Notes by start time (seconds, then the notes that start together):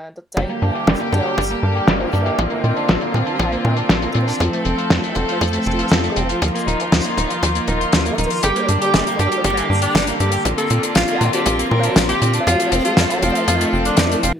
0.37 G1 D3 G3 A#3 G4, kick, closed hi-hat
0.49 A#3, closed hi-hat
0.62 G2 D4, closed hi-hat
0.75 G4, closed hi-hat
0.87 G1 G3, kick, snare, closed hi-hat
1.00 A#3, closed hi-hat
1.12 G2 D4, kick, closed hi-hat
1.25 G4, closed hi-hat
1.38 G1 G3, kick, closed hi-hat
1.50 A#3, closed hi-hat
1.63 G2 D4
1.75 G4, closed hi-hat
1.88 G1 G3, kick, snare, closed hi-hat
2.00 A#3, closed hi-hat
2.13 G2 D4, closed hi-hat
2.26 G4, closed hi-hat
2.38 A#1 F3 C4 F4, kick, closed hi-hat
2.50 A#3, closed hi-hat
2.64 A#2 C4, closed hi-hat
2.76 D4, closed hi-hat
2.88 A#1 F3, kick, snare, closed hi-hat
3.01 A#3, closed hi-hat
3.14 A#2 C4, kick, closed hi-hat
3.27 D4, closed hi-hat
3.39 A#1 F3, kick, closed hi-hat
3.52 A#3, closed hi-hat
3.65 A#2 C4, kick
3.77 D4, closed hi-hat
3.89 A#1 F3, kick, snare, closed hi-hat
4.02 A#3, closed hi-hat
4.14 A#2 C4, closed hi-hat
4.28 D4, closed hi-hat
4.40 F2 F3 A3 A4, kick, closed hi-hat
4.53 A3, closed hi-hat
4.65 F1 C4, closed hi-hat
4.78 F4, closed hi-hat
4.90 F2 F3, kick, snare, closed hi-hat
5.03 A3, closed hi-hat
5.15 F1 C4, kick, closed hi-hat
5.28 F4, closed hi-hat
5.41 F2 F3, kick, closed hi-hat
5.53 A3, closed hi-hat
5.66 F1 C4
5.79 F4, closed hi-hat
5.92 F2 F3, kick, snare, closed hi-hat
6.04 A3, closed hi-hat
6.16 F1 C4, closed hi-hat
6.29 F4, closed hi-hat
6.42 D#2 D#3 F3 A#3 F4, kick, closed hi-hat
6.54 A#3, closed hi-hat
6.67 D#1 D#4, closed hi-hat
6.80 F4, closed hi-hat
6.92 D#2 F3, kick, snare, closed hi-hat
7.04 A#3, closed hi-hat
7.17 D#1 D#4, kick, closed hi-hat
7.30 F4, closed hi-hat
7.43 D#2 F3, kick, closed hi-hat
7.55 A#3, closed hi-hat
7.67 D#1 D#4, kick, closed hi-hat
7.81 F4, closed hi-hat
7.92 D#2 F3, kick, snare, closed hi-hat
8.06 A#3, closed hi-hat
8.18 D#1 D#4, closed hi-hat
8.30 F4, closed hi-hat
8.43 G1 D3 G3 G4, kick, closed hi-hat
8.56 A#3, closed hi-hat
8.69 G2 D4, closed hi-hat
8.81 G4, closed hi-hat
8.94 G1 G3, kick, snare, closed hi-hat
9.07 A#3, closed hi-hat
9.19 G2 D4 G4, kick, closed hi-hat
9.32 G4, closed hi-hat
9.44 G1 G3 G4, kick, closed hi-hat
9.57 A#3, closed hi-hat
9.70 G2 D4
9.82 D4 G4, closed hi-hat
9.95 G1 G3, kick, snare, closed hi-hat
10.07 A#3, closed hi-hat
10.20 G2 D4 G4, closed hi-hat
10.32 G4, closed hi-hat
10.45 A#1 F3 C4 F4, kick, closed hi-hat
10.58 A#3 A4, closed hi-hat
10.70 A#2 C4, closed hi-hat
10.83 D4, closed hi-hat
10.95 A#1 F3 F4, kick, snare, closed hi-hat
11.08 A#3, closed hi-hat
11.21 A#2 C4, kick, closed hi-hat
11.33 D4 G4, closed hi-hat
11.46 A#1 F3, kick, closed hi-hat
11.59 A#3, closed hi-hat
11.71 A#2 C4 A#4, kick
11.83 D4, closed hi-hat
11.96 A#1 F3, kick, snare, closed hi-hat
12.09 A#3 G4, closed hi-hat
12.22 A#2 C4, closed hi-hat
12.33 D4, closed hi-hat
12.47 F2 F3 A3 F4 A4, kick, closed hi-hat
12.59 A3, closed hi-hat
12.72 F1 C4, closed hi-hat
12.85 F4, closed hi-hat
12.97 F2 F3, kick, snare, closed hi-hat
13.10 A3, closed hi-hat
13.22 F1 C4 F4, kick, closed hi-hat
13.35 F4, closed hi-hat
13.48 F2 F3 F4, kick, closed hi-hat
13.60 A3, closed hi-hat
13.73 F1 C4
13.85 D4 F4, closed hi-hat
13.97 F2 F3, kick, snare, closed hi-hat
14.11 A3, closed hi-hat
14.23 F1 C4 F4, closed hi-hat